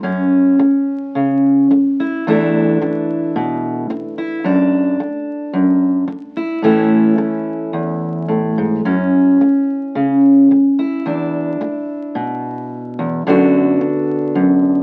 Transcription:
0.03 steel-string acoustic guitar F#2 C#4
0.59 muted steel-string acoustic guitar stroke
1.15 steel-string acoustic guitar C#3
1.71 muted steel-string acoustic guitar stroke
2.00 steel-string acoustic guitar E4
2.27 steel-string acoustic guitar E2 E3 A3 D4 E4
2.81 muted steel-string acoustic guitar stroke
3.36 steel-string acoustic guitar B2
3.90 muted steel-string acoustic guitar stroke
4.18 steel-string acoustic guitar E4
4.44 steel-string acoustic guitar F#2 D4
5.00 muted steel-string acoustic guitar stroke
5.53 steel-string acoustic guitar F#2
6.08 muted steel-string acoustic guitar stroke
6.37 steel-string acoustic guitar E4
6.62 steel-string acoustic guitar A2 E3 A3 C#4 E4
7.18 muted steel-string acoustic guitar stroke
7.73 steel-string acoustic guitar E2
8.28 steel-string acoustic guitar A2
8.58 steel-string acoustic guitar G#2
8.85 steel-string acoustic guitar F#2 C#4
9.41 muted steel-string acoustic guitar stroke
9.95 steel-string acoustic guitar C#3
10.51 muted steel-string acoustic guitar stroke
10.79 steel-string acoustic guitar E4
11.06 steel-string acoustic guitar E2 D4
11.61 muted steel-string acoustic guitar stroke
12.15 steel-string acoustic guitar B2
12.99 steel-string acoustic guitar E2
13.27 steel-string acoustic guitar F#2 D3 B3 D4 F#4
13.81 muted steel-string acoustic guitar stroke
14.35 steel-string acoustic guitar F#2

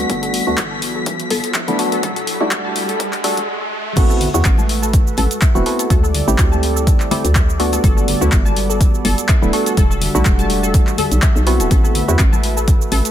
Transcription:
Already playing: analog synth pad G3 A4 D5, synth stab A3 B3 D4 F#4, violin section B6, riser
0.09 fm bass G1, analog synth pad B3 F#4, synth pluck A4, kick, closed hi-hat
0.23 synth pluck A4, closed hi-hat
0.34 open hi-hat
0.47 fm bass D2, synth stab A3 B3 D4 F#4, synth pluck E4
0.57 fm bass G1, kick, clap, closed hi-hat
0.71 synth pluck A5
0.82 open hi-hat
0.95 synth pluck A4
1.06 kick, closed hi-hat
1.20 closed hi-hat
1.30 fm bass G1, synth pluck A4, open hi-hat
1.44 closed hi-hat
1.54 synth pluck E5, kick, clap, closed hi-hat
1.68 fm bass D1, synth stab A3 B3 D4 E4, closed hi-hat
1.79 synth stab A3 B3 D4 F#4, synth pluck A4, open hi-hat
1.92 synth pluck A4, closed hi-hat
2.03 fm bass E1, analog synth pad E4, synth pluck A4, kick, closed hi-hat
2.16 synth pluck A4, closed hi-hat
2.27 open hi-hat
2.40 fm bass B1, synth stab G3 A3 D4 F#4, synth pluck E4
2.51 fm bass E1, kick, clap, closed hi-hat
2.65 synth pluck A5
2.76 open hi-hat
2.89 synth pluck A4, closed hi-hat
3.00 kick, closed hi-hat
3.13 clap, closed hi-hat
3.24 synth stab G3 A3 D4 F#4, synth pluck A4, open hi-hat
3.37 fm bass E1, closed hi-hat
3.96 fm bass A1, analog synth pad A3 F#4 B4 E5, synth stab B3 C4 E4 F#4, synth pluck A4, kick, closed hi-hat, crash, high conga, cabasa
4.10 synth pluck A4, cabasa
4.21 open hi-hat, low conga
4.34 fm bass E2, synth stab B3 C4 E4 F#4, synth pluck E4, cabasa
4.45 fm bass A1, kick, clap, closed hi-hat, cabasa
4.58 synth pluck A5, high conga, cabasa
4.69 open hi-hat
4.82 synth pluck A4, cabasa
4.93 kick, closed hi-hat, cabasa
5.07 cabasa
5.17 fm bass A1, synth pluck A4, open hi-hat, muted conga, high conga
5.31 closed hi-hat, cabasa
5.41 synth pluck E5, kick, clap, closed hi-hat, cabasa
5.55 fm bass E1, synth stab B3 C4 E4 F#4, cabasa
5.66 synth stab B3 C4 E4 F#4, synth pluck A4, open hi-hat
5.79 synth pluck A4, closed hi-hat, cabasa
5.90 fm bass D2, analog synth pad G3 E4 A4 D5, synth pluck A4, kick, closed hi-hat, high conga, cabasa
6.03 synth pluck A4, cabasa
6.14 open hi-hat, low conga
6.28 fm bass A1, synth stab A3 C4 E4 G4, synth pluck E4, cabasa
6.38 fm bass D2, kick, clap, closed hi-hat, cabasa
6.52 synth pluck A5, high conga, cabasa
6.63 open hi-hat
6.76 synth pluck A4, cabasa
6.87 kick, closed hi-hat, cabasa
7.00 clap, cabasa
7.11 synth stab A3 C4 E4 G4, synth pluck A4, open hi-hat, muted conga, high conga, low conga
7.24 fm bass D2, closed hi-hat, cabasa
7.35 synth pluck E5, kick, clap, closed hi-hat, cabasa
7.50 cabasa
7.60 synth stab A3 B3 D4 F#4, synth pluck A4, open hi-hat
7.72 synth pluck A4, closed hi-hat, muted conga, cabasa
7.84 fm bass G1, analog synth pad B3 F#4 A4, synth pluck A4, kick, closed hi-hat, high conga, cabasa
7.97 synth pluck A4, cabasa
8.08 open hi-hat, low conga
8.21 fm bass D2, synth stab A3 B3 D4 F#4, synth pluck E4, cabasa
8.32 fm bass G1, kick, clap, closed hi-hat, cabasa
8.45 synth pluck A5, high conga, cabasa
8.56 open hi-hat
8.70 synth pluck A4, cabasa
8.81 kick, closed hi-hat, cabasa
8.95 cabasa
9.05 fm bass G1, synth pluck A4, open hi-hat, muted conga, high conga
9.18 closed hi-hat, cabasa
9.29 synth pluck E5, kick, clap, closed hi-hat, cabasa
9.42 fm bass D1, synth stab A3 B3 D4 E4, cabasa
9.53 synth stab A3 B3 D4 F#4, synth pluck A4, open hi-hat
9.66 synth pluck A4, closed hi-hat, cabasa
9.77 fm bass E1, analog synth pad G3 D4 E5, synth pluck A4, kick, closed hi-hat, high conga, cabasa
9.91 synth pluck A4, cabasa
10.01 open hi-hat, low conga
10.15 fm bass B1, synth stab G3 A3 D4 F#4, synth pluck E4, cabasa
10.25 fm bass E1, kick, clap, closed hi-hat, cabasa
10.39 synth pluck A5, closed hi-hat, high conga, cabasa
10.50 open hi-hat
10.63 synth pluck A4, cabasa
10.74 kick, closed hi-hat, cabasa
10.87 clap, cabasa
10.98 synth pluck A4, open hi-hat, muted conga, high conga, low conga
11.12 fm bass B1, closed hi-hat, cabasa
11.22 synth pluck E5, kick, clap, closed hi-hat, cabasa
11.36 fm bass B1, cabasa
11.47 synth stab B3 C4 E4 F#4, synth pluck A4, open hi-hat
11.60 fm bass D1, synth pluck A4, closed hi-hat, muted conga, cabasa
11.71 fm bass A1, analog synth pad A3 B4, synth pluck A4, kick, closed hi-hat, high conga, cabasa
11.84 synth pluck A4, cabasa
11.95 open hi-hat, low conga
12.08 fm bass E2, synth stab B3 C4 E4 F#4, synth pluck E4, cabasa
12.19 fm bass A1, kick, clap, closed hi-hat, cabasa
12.33 synth pluck A5, high conga, cabasa
12.43 open hi-hat
12.57 synth pluck A4, cabasa
12.68 kick, closed hi-hat, cabasa
12.82 cabasa
12.92 fm bass A1, synth pluck A4, open hi-hat, muted conga, high conga
13.05 closed hi-hat, cabasa

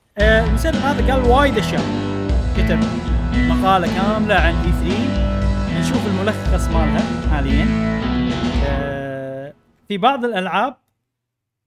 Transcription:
0.20 fingered electric bass E1, overdriven electric guitar E2 E3, tonewheel organ B3 E4 E5 G#5, kick, open hi-hat
0.47 fingered electric bass E1, overdriven electric guitar E2, kick
0.73 fingered electric bass G1, overdriven electric guitar G2 G3, snare, open hi-hat
0.99 kick
1.24 kick, open hi-hat
1.51 fingered electric bass E1, overdriven electric guitar E2 E3
1.77 fingered electric bass G1, overdriven electric guitar G2 G3, snare, open hi-hat
2.29 fingered electric bass E1, overdriven electric guitar E2, kick, open hi-hat
2.55 fingered electric bass A1, overdriven electric guitar A2 A3, kick
2.81 fingered electric bass E1, overdriven electric guitar E2, snare, open hi-hat
3.07 fingered electric bass E1, overdriven electric guitar E2, kick
3.33 fingered electric bass B1, overdriven electric guitar B2 B3, kick, open hi-hat
3.59 fingered electric bass E1, overdriven electric guitar E2
3.85 fingered electric bass A1, overdriven electric guitar A2 A3, snare, open hi-hat
4.00 snare
4.11 fingered electric bass E1, overdriven electric guitar E2
4.37 fingered electric bass E1, overdriven electric guitar E2 E3, tonewheel organ E4 B4 E5 G#5, kick, open hi-hat
4.63 fingered electric bass E1, overdriven electric guitar E2, kick
4.88 fingered electric bass G1, overdriven electric guitar G2 G3, snare, open hi-hat
5.16 kick
5.42 kick, open hi-hat
5.66 fingered electric bass E1, overdriven electric guitar E2 E3
5.93 fingered electric bass G1, overdriven electric guitar G2 G3, snare, open hi-hat
6.07 snare
6.45 fingered electric bass E1, overdriven electric guitar E2, kick, open hi-hat
6.71 fingered electric bass A1, overdriven electric guitar A2 A3, kick
6.95 fingered electric bass E1, overdriven electric guitar E2, snare, open hi-hat
7.23 fingered electric bass E1, overdriven electric guitar E2, kick
7.48 fingered electric bass A1, overdriven electric guitar A2 A3, kick, open hi-hat
8.00 fingered electric bass B1, overdriven electric guitar B2 B3, high tom
8.15 mid tom
8.27 fingered electric bass E1, overdriven electric guitar E2 E3, snare
8.43 snare
8.52 fingered electric bass E1, overdriven electric guitar E2 B2 E3, tonewheel organ B3 E4 G#4 E5, kick, crash

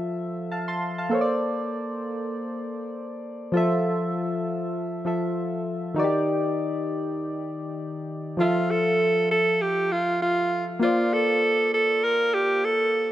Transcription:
Already playing: synth keys F3 F4 A4 E5
0.52 synth keys F5 A5
0.68 synth keys A5 C6
0.98 synth keys F5 A5
1.09 synth keys A#3 A4 C5
1.15 synth keys C#5
1.21 synth keys D5
3.52 synth keys F3 F4 A4
3.57 synth keys E5
5.05 synth keys F3 F4 A4 E5
5.94 synth keys D#3 D#4 F#4
5.99 synth keys D5
6.04 synth keys G4
8.37 synth keys F3 F4 A4, alto saxophone F4
8.42 synth keys E5
8.71 alto saxophone A4
9.31 alto saxophone A4
9.62 alto saxophone G4
9.92 alto saxophone F4
10.22 alto saxophone F4
10.80 synth keys A#3 F4 C5, alto saxophone F4
10.85 synth keys D5
11.13 alto saxophone A4
11.74 alto saxophone A4
12.04 alto saxophone A#4
12.34 alto saxophone G4
12.65 alto saxophone A4

